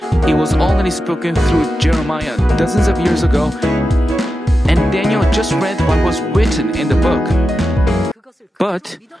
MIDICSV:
0, 0, Header, 1, 7, 480
1, 0, Start_track
1, 0, Key_signature, 5, "minor"
1, 0, Tempo, 566038
1, 1153, Time_signature, 4, 2, 24, 8
1, 6883, End_track
2, 0, Start_track
2, 0, Title_t, "Horn section"
2, 0, Program_c, 0, 61
2, 190, Note_on_c, 0, 66, 78
2, 194, Note_on_c, 0, 73, 76
2, 197, Note_on_c, 0, 75, 80
2, 332, Note_off_c, 0, 66, 0
2, 333, Note_off_c, 0, 73, 0
2, 335, Note_off_c, 0, 75, 0
2, 581, Note_on_c, 0, 66, 75
2, 584, Note_on_c, 0, 73, 67
2, 587, Note_on_c, 0, 75, 79
2, 665, Note_off_c, 0, 66, 0
2, 666, Note_off_c, 0, 73, 0
2, 668, Note_off_c, 0, 75, 0
2, 1151, Note_on_c, 0, 66, 94
2, 1153, Note_on_c, 0, 68, 94
2, 1155, Note_on_c, 0, 71, 108
2, 1378, Note_off_c, 0, 66, 0
2, 1379, Note_off_c, 0, 68, 0
2, 1380, Note_off_c, 0, 71, 0
2, 2024, Note_on_c, 0, 66, 70
2, 2026, Note_on_c, 0, 68, 65
2, 2028, Note_on_c, 0, 71, 78
2, 2106, Note_off_c, 0, 66, 0
2, 2107, Note_off_c, 0, 68, 0
2, 2108, Note_off_c, 0, 71, 0
2, 3072, Note_on_c, 0, 64, 100
2, 3075, Note_on_c, 0, 71, 92
2, 3077, Note_on_c, 0, 73, 108
2, 3213, Note_off_c, 0, 64, 0
2, 3214, Note_off_c, 0, 71, 0
2, 3215, Note_off_c, 0, 73, 0
2, 3464, Note_on_c, 0, 64, 78
2, 3466, Note_on_c, 0, 71, 68
2, 3469, Note_on_c, 0, 73, 87
2, 3546, Note_off_c, 0, 64, 0
2, 3547, Note_off_c, 0, 71, 0
2, 3549, Note_off_c, 0, 73, 0
2, 4034, Note_on_c, 0, 64, 79
2, 4037, Note_on_c, 0, 71, 73
2, 4039, Note_on_c, 0, 73, 93
2, 4174, Note_off_c, 0, 64, 0
2, 4175, Note_off_c, 0, 71, 0
2, 4176, Note_off_c, 0, 73, 0
2, 4427, Note_on_c, 0, 64, 78
2, 4428, Note_on_c, 0, 71, 63
2, 4431, Note_on_c, 0, 73, 80
2, 4508, Note_off_c, 0, 64, 0
2, 4509, Note_off_c, 0, 71, 0
2, 4510, Note_off_c, 0, 73, 0
2, 4665, Note_on_c, 0, 64, 81
2, 4668, Note_on_c, 0, 71, 75
2, 4669, Note_on_c, 0, 73, 81
2, 4747, Note_off_c, 0, 64, 0
2, 4748, Note_off_c, 0, 71, 0
2, 4749, Note_off_c, 0, 73, 0
2, 4906, Note_on_c, 0, 64, 85
2, 4908, Note_on_c, 0, 71, 75
2, 4912, Note_on_c, 0, 73, 94
2, 4985, Note_off_c, 0, 64, 0
2, 4989, Note_off_c, 0, 71, 0
2, 4990, Note_off_c, 0, 73, 0
2, 4996, Note_on_c, 0, 64, 100
2, 4998, Note_on_c, 0, 68, 100
2, 5001, Note_on_c, 0, 75, 109
2, 5220, Note_off_c, 0, 64, 0
2, 5222, Note_off_c, 0, 68, 0
2, 5223, Note_off_c, 0, 75, 0
2, 5864, Note_on_c, 0, 64, 66
2, 5867, Note_on_c, 0, 68, 64
2, 5869, Note_on_c, 0, 75, 75
2, 5946, Note_off_c, 0, 64, 0
2, 5948, Note_off_c, 0, 68, 0
2, 5949, Note_off_c, 0, 75, 0
2, 6883, End_track
3, 0, Start_track
3, 0, Title_t, "Grand piano"
3, 0, Program_c, 1, 0
3, 0, Control_c, 1, 64, 127
3, 0, Note_on_c, 1, 58, 93
3, 0, Note_on_c, 1, 61, 81
3, 0, Note_on_c, 1, 64, 91
3, 0, Note_on_c, 1, 66, 68
3, 0, Note_on_c, 1, 68, 73
3, 98, Note_off_c, 1, 68, 0
3, 107, Note_on_c, 1, 70, 62
3, 191, Note_off_c, 1, 58, 0
3, 191, Note_on_c, 1, 58, 87
3, 194, Note_off_c, 1, 61, 0
3, 194, Note_on_c, 1, 61, 73
3, 198, Note_on_c, 1, 63, 79
3, 201, Note_off_c, 1, 66, 0
3, 201, Note_on_c, 1, 66, 92
3, 205, Control_c, 1, 64, 0
3, 212, Note_off_c, 1, 64, 0
3, 334, Note_off_c, 1, 70, 0
3, 343, Control_c, 1, 64, 127
3, 399, Note_off_c, 1, 58, 0
3, 401, Note_off_c, 1, 61, 0
3, 403, Note_off_c, 1, 63, 0
3, 405, Note_off_c, 1, 66, 0
3, 429, Note_on_c, 1, 58, 79
3, 431, Note_on_c, 1, 61, 80
3, 436, Note_on_c, 1, 63, 77
3, 440, Note_on_c, 1, 65, 70
3, 493, Note_on_c, 1, 66, 87
3, 506, Note_off_c, 1, 65, 0
3, 1047, Note_off_c, 1, 58, 0
3, 1048, Note_off_c, 1, 61, 0
3, 1050, Note_off_c, 1, 63, 0
3, 1079, Note_off_c, 1, 66, 0
3, 1153, Note_on_c, 1, 58, 88
3, 1156, Note_on_c, 1, 59, 77
3, 1160, Note_on_c, 1, 63, 78
3, 1162, Note_on_c, 1, 66, 96
3, 1163, Control_c, 1, 64, 0
3, 1323, Control_c, 1, 64, 127
3, 1953, Note_off_c, 1, 58, 0
3, 1955, Note_off_c, 1, 59, 0
3, 1957, Note_off_c, 1, 63, 0
3, 1958, Note_off_c, 1, 66, 0
3, 2111, Note_on_c, 1, 58, 81
3, 2117, Note_on_c, 1, 59, 74
3, 2119, Note_on_c, 1, 63, 72
3, 2123, Note_on_c, 1, 66, 87
3, 2320, Note_off_c, 1, 58, 0
3, 2323, Note_off_c, 1, 59, 0
3, 2324, Note_off_c, 1, 63, 0
3, 2325, Note_off_c, 1, 66, 0
3, 2354, Note_on_c, 1, 58, 78
3, 2357, Note_on_c, 1, 59, 68
3, 2361, Note_on_c, 1, 63, 71
3, 2364, Note_on_c, 1, 66, 86
3, 2969, Note_off_c, 1, 58, 0
3, 2971, Note_off_c, 1, 59, 0
3, 2973, Note_off_c, 1, 63, 0
3, 2975, Note_off_c, 1, 66, 0
3, 3076, Note_on_c, 1, 59, 84
3, 3080, Note_on_c, 1, 63, 78
3, 3084, Note_on_c, 1, 64, 84
3, 3085, Control_c, 1, 64, 0
3, 3086, Note_on_c, 1, 68, 90
3, 3224, Control_c, 1, 64, 127
3, 3875, Note_off_c, 1, 59, 0
3, 3877, Note_off_c, 1, 63, 0
3, 3878, Note_off_c, 1, 64, 0
3, 3880, Note_off_c, 1, 68, 0
3, 4034, Note_on_c, 1, 59, 80
3, 4037, Note_on_c, 1, 63, 75
3, 4041, Note_on_c, 1, 64, 73
3, 4044, Note_on_c, 1, 68, 88
3, 4241, Note_off_c, 1, 59, 0
3, 4242, Note_off_c, 1, 63, 0
3, 4245, Note_off_c, 1, 64, 0
3, 4246, Note_off_c, 1, 68, 0
3, 4271, Note_on_c, 1, 59, 84
3, 4276, Note_on_c, 1, 63, 69
3, 4277, Note_on_c, 1, 75, 75
3, 4279, Note_on_c, 1, 64, 70
3, 4280, Note_on_c, 1, 68, 87
3, 4416, Note_off_c, 1, 75, 0
3, 4427, Note_on_c, 1, 76, 73
3, 4508, Note_off_c, 1, 76, 0
3, 4518, Note_on_c, 1, 80, 74
3, 4656, Note_off_c, 1, 80, 0
3, 4669, Note_on_c, 1, 80, 70
3, 4888, Note_off_c, 1, 59, 0
3, 4890, Note_off_c, 1, 63, 0
3, 4892, Note_off_c, 1, 64, 0
3, 4892, Note_off_c, 1, 68, 0
3, 4973, Note_off_c, 1, 80, 0
3, 4994, Note_on_c, 1, 59, 82
3, 4996, Note_on_c, 1, 63, 82
3, 5001, Note_on_c, 1, 66, 76
3, 5004, Control_c, 1, 64, 0
3, 5004, Note_on_c, 1, 68, 98
3, 5175, Control_c, 1, 64, 127
3, 5794, Note_off_c, 1, 59, 0
3, 5795, Note_off_c, 1, 63, 0
3, 5797, Note_off_c, 1, 66, 0
3, 5799, Note_off_c, 1, 68, 0
3, 5953, Note_on_c, 1, 59, 84
3, 5958, Note_on_c, 1, 63, 75
3, 5961, Note_on_c, 1, 66, 77
3, 5964, Note_on_c, 1, 68, 92
3, 6161, Note_off_c, 1, 59, 0
3, 6163, Note_off_c, 1, 63, 0
3, 6164, Note_off_c, 1, 66, 0
3, 6166, Note_off_c, 1, 68, 0
3, 6198, Note_on_c, 1, 73, 65
3, 6339, Note_off_c, 1, 73, 0
3, 6350, Note_on_c, 1, 75, 74
3, 6432, Note_off_c, 1, 75, 0
3, 6439, Note_on_c, 1, 73, 67
3, 6580, Note_off_c, 1, 73, 0
3, 6588, Note_on_c, 1, 71, 63
3, 6672, Note_on_c, 1, 58, 98
3, 6674, Note_on_c, 1, 61, 94
3, 6677, Note_on_c, 1, 64, 86
3, 6681, Note_on_c, 1, 68, 106
3, 6683, Control_c, 1, 64, 0
3, 6814, Note_off_c, 1, 71, 0
3, 6833, Control_c, 1, 64, 127
3, 6883, Note_off_c, 1, 58, 0
3, 6883, Note_off_c, 1, 61, 0
3, 6883, Note_off_c, 1, 64, 0
3, 6883, Note_off_c, 1, 68, 0
3, 6883, End_track
4, 0, Start_track
4, 0, Title_t, "Analog synth pad"
4, 0, Program_c, 2, 89
4, 4996, Note_on_c, 2, 52, 86
4, 4996, Note_on_c, 2, 63, 76
4, 4999, Note_on_c, 2, 56, 73
4, 6658, Note_off_c, 2, 52, 0
4, 6658, Note_off_c, 2, 63, 0
4, 6659, Note_off_c, 2, 56, 0
4, 6668, Note_on_c, 2, 58, 81
4, 6669, Note_on_c, 2, 52, 82
4, 6669, Note_on_c, 2, 66, 89
4, 6883, Note_off_c, 2, 52, 0
4, 6883, Note_off_c, 2, 58, 0
4, 6883, Note_off_c, 2, 66, 0
4, 6883, End_track
5, 0, Start_track
5, 0, Title_t, "Slap bass"
5, 0, Program_c, 3, 36
5, 103, Note_on_c, 3, 40, 85
5, 172, Note_off_c, 3, 40, 0
5, 199, Note_on_c, 3, 39, 112
5, 312, Note_off_c, 3, 39, 0
5, 432, Note_on_c, 3, 51, 98
5, 548, Note_off_c, 3, 51, 0
5, 1152, Note_on_c, 3, 32, 96
5, 1336, Note_off_c, 3, 32, 0
5, 2024, Note_on_c, 3, 35, 84
5, 2092, Note_off_c, 3, 35, 0
5, 2119, Note_on_c, 3, 32, 106
5, 2233, Note_off_c, 3, 32, 0
5, 2355, Note_on_c, 3, 44, 111
5, 2470, Note_off_c, 3, 44, 0
5, 2598, Note_on_c, 3, 39, 96
5, 2712, Note_off_c, 3, 39, 0
5, 2838, Note_on_c, 3, 35, 100
5, 2952, Note_off_c, 3, 35, 0
5, 3080, Note_on_c, 3, 37, 108
5, 3261, Note_off_c, 3, 37, 0
5, 3945, Note_on_c, 3, 39, 84
5, 4013, Note_off_c, 3, 39, 0
5, 4041, Note_on_c, 3, 37, 114
5, 4154, Note_off_c, 3, 37, 0
5, 4278, Note_on_c, 3, 49, 97
5, 4392, Note_off_c, 3, 49, 0
5, 4670, Note_on_c, 3, 49, 91
5, 4736, Note_off_c, 3, 49, 0
5, 4911, Note_on_c, 3, 39, 89
5, 4976, Note_off_c, 3, 39, 0
5, 4997, Note_on_c, 3, 40, 99
5, 5179, Note_off_c, 3, 40, 0
5, 5865, Note_on_c, 3, 42, 89
5, 5932, Note_off_c, 3, 42, 0
5, 5960, Note_on_c, 3, 40, 114
5, 6073, Note_off_c, 3, 40, 0
5, 6196, Note_on_c, 3, 52, 106
5, 6310, Note_off_c, 3, 52, 0
5, 6442, Note_on_c, 3, 40, 97
5, 6554, Note_off_c, 3, 40, 0
5, 6680, Note_on_c, 3, 42, 107
5, 6793, Note_off_c, 3, 42, 0
5, 6883, End_track
6, 0, Start_track
6, 0, Title_t, "Muted slap bass strokes"
6, 1548, Note_on_c, 9, 29, 48
6, 1632, Note_off_c, 9, 29, 0
6, 1878, Note_on_c, 9, 29, 47
6, 1963, Note_off_c, 9, 29, 0
6, 3472, Note_on_c, 9, 29, 46
6, 3556, Note_off_c, 9, 29, 0
6, 3797, Note_on_c, 9, 29, 45
6, 3882, Note_off_c, 9, 29, 0
6, 5388, Note_on_c, 9, 29, 47
6, 5473, Note_off_c, 9, 29, 0
6, 5722, Note_on_c, 9, 29, 47
6, 5806, Note_off_c, 9, 29, 0
6, 6883, End_track
7, 0, Start_track
7, 0, Title_t, "Drums"
7, 101, Note_on_c, 9, 36, 97
7, 102, Note_on_c, 9, 42, 49
7, 186, Note_off_c, 9, 36, 0
7, 187, Note_off_c, 9, 42, 0
7, 190, Note_on_c, 9, 42, 65
7, 275, Note_off_c, 9, 42, 0
7, 431, Note_on_c, 9, 36, 86
7, 431, Note_on_c, 9, 42, 73
7, 515, Note_off_c, 9, 36, 0
7, 516, Note_off_c, 9, 42, 0
7, 582, Note_on_c, 9, 36, 83
7, 583, Note_on_c, 9, 42, 47
7, 667, Note_off_c, 9, 36, 0
7, 668, Note_off_c, 9, 42, 0
7, 1149, Note_on_c, 9, 42, 83
7, 1149, Note_on_c, 9, 49, 94
7, 1150, Note_on_c, 9, 36, 116
7, 1234, Note_off_c, 9, 42, 0
7, 1234, Note_off_c, 9, 49, 0
7, 1235, Note_off_c, 9, 36, 0
7, 1390, Note_on_c, 9, 42, 71
7, 1474, Note_off_c, 9, 42, 0
7, 1543, Note_on_c, 9, 42, 53
7, 1544, Note_on_c, 9, 36, 87
7, 1628, Note_off_c, 9, 42, 0
7, 1629, Note_off_c, 9, 36, 0
7, 1633, Note_on_c, 9, 42, 76
7, 1635, Note_on_c, 9, 38, 117
7, 1644, Note_on_c, 9, 39, 97
7, 1717, Note_off_c, 9, 42, 0
7, 1719, Note_off_c, 9, 38, 0
7, 1729, Note_off_c, 9, 39, 0
7, 1873, Note_on_c, 9, 46, 68
7, 1958, Note_off_c, 9, 46, 0
7, 2022, Note_on_c, 9, 36, 100
7, 2023, Note_on_c, 9, 42, 52
7, 2107, Note_off_c, 9, 36, 0
7, 2108, Note_off_c, 9, 42, 0
7, 2113, Note_on_c, 9, 42, 69
7, 2198, Note_off_c, 9, 42, 0
7, 2352, Note_on_c, 9, 36, 90
7, 2352, Note_on_c, 9, 42, 69
7, 2437, Note_off_c, 9, 36, 0
7, 2437, Note_off_c, 9, 42, 0
7, 2505, Note_on_c, 9, 42, 52
7, 2590, Note_off_c, 9, 42, 0
7, 2590, Note_on_c, 9, 38, 103
7, 2592, Note_on_c, 9, 42, 70
7, 2600, Note_on_c, 9, 39, 77
7, 2675, Note_off_c, 9, 38, 0
7, 2677, Note_off_c, 9, 42, 0
7, 2685, Note_off_c, 9, 39, 0
7, 2746, Note_on_c, 9, 36, 86
7, 2831, Note_off_c, 9, 36, 0
7, 2835, Note_on_c, 9, 46, 83
7, 2920, Note_off_c, 9, 46, 0
7, 2983, Note_on_c, 9, 42, 62
7, 3068, Note_off_c, 9, 42, 0
7, 3071, Note_on_c, 9, 42, 80
7, 3156, Note_off_c, 9, 42, 0
7, 3312, Note_on_c, 9, 36, 94
7, 3312, Note_on_c, 9, 42, 75
7, 3397, Note_off_c, 9, 36, 0
7, 3397, Note_off_c, 9, 42, 0
7, 3463, Note_on_c, 9, 42, 49
7, 3548, Note_off_c, 9, 42, 0
7, 3549, Note_on_c, 9, 42, 77
7, 3551, Note_on_c, 9, 38, 124
7, 3561, Note_on_c, 9, 39, 91
7, 3634, Note_off_c, 9, 42, 0
7, 3636, Note_off_c, 9, 38, 0
7, 3646, Note_off_c, 9, 39, 0
7, 3792, Note_on_c, 9, 46, 66
7, 3795, Note_on_c, 9, 36, 94
7, 3877, Note_off_c, 9, 46, 0
7, 3879, Note_off_c, 9, 36, 0
7, 3944, Note_on_c, 9, 36, 101
7, 3945, Note_on_c, 9, 42, 55
7, 4029, Note_off_c, 9, 36, 0
7, 4030, Note_off_c, 9, 42, 0
7, 4033, Note_on_c, 9, 42, 67
7, 4118, Note_off_c, 9, 42, 0
7, 4275, Note_on_c, 9, 42, 71
7, 4360, Note_off_c, 9, 42, 0
7, 4426, Note_on_c, 9, 36, 81
7, 4428, Note_on_c, 9, 42, 49
7, 4511, Note_off_c, 9, 36, 0
7, 4513, Note_off_c, 9, 42, 0
7, 4513, Note_on_c, 9, 38, 96
7, 4515, Note_on_c, 9, 42, 71
7, 4523, Note_on_c, 9, 39, 84
7, 4598, Note_off_c, 9, 38, 0
7, 4600, Note_off_c, 9, 42, 0
7, 4608, Note_off_c, 9, 39, 0
7, 4756, Note_on_c, 9, 46, 78
7, 4841, Note_off_c, 9, 46, 0
7, 4906, Note_on_c, 9, 42, 59
7, 4991, Note_off_c, 9, 42, 0
7, 4995, Note_on_c, 9, 36, 118
7, 4995, Note_on_c, 9, 42, 82
7, 5079, Note_off_c, 9, 36, 0
7, 5080, Note_off_c, 9, 42, 0
7, 5235, Note_on_c, 9, 42, 70
7, 5320, Note_off_c, 9, 42, 0
7, 5383, Note_on_c, 9, 42, 49
7, 5386, Note_on_c, 9, 36, 87
7, 5468, Note_off_c, 9, 42, 0
7, 5471, Note_off_c, 9, 36, 0
7, 5471, Note_on_c, 9, 42, 77
7, 5473, Note_on_c, 9, 38, 114
7, 5483, Note_on_c, 9, 39, 90
7, 5556, Note_off_c, 9, 42, 0
7, 5558, Note_off_c, 9, 38, 0
7, 5568, Note_off_c, 9, 39, 0
7, 5711, Note_on_c, 9, 46, 70
7, 5796, Note_off_c, 9, 46, 0
7, 5863, Note_on_c, 9, 36, 97
7, 5865, Note_on_c, 9, 42, 52
7, 5948, Note_off_c, 9, 36, 0
7, 5949, Note_off_c, 9, 42, 0
7, 5954, Note_on_c, 9, 42, 63
7, 6039, Note_off_c, 9, 42, 0
7, 6193, Note_on_c, 9, 36, 92
7, 6195, Note_on_c, 9, 42, 69
7, 6278, Note_off_c, 9, 36, 0
7, 6280, Note_off_c, 9, 42, 0
7, 6348, Note_on_c, 9, 42, 50
7, 6433, Note_off_c, 9, 42, 0
7, 6434, Note_on_c, 9, 38, 100
7, 6435, Note_on_c, 9, 42, 72
7, 6443, Note_on_c, 9, 39, 81
7, 6519, Note_off_c, 9, 38, 0
7, 6520, Note_off_c, 9, 42, 0
7, 6528, Note_off_c, 9, 39, 0
7, 6586, Note_on_c, 9, 36, 90
7, 6671, Note_off_c, 9, 36, 0
7, 6676, Note_on_c, 9, 46, 83
7, 6760, Note_off_c, 9, 46, 0
7, 6824, Note_on_c, 9, 42, 63
7, 6883, Note_off_c, 9, 42, 0
7, 6883, End_track
0, 0, End_of_file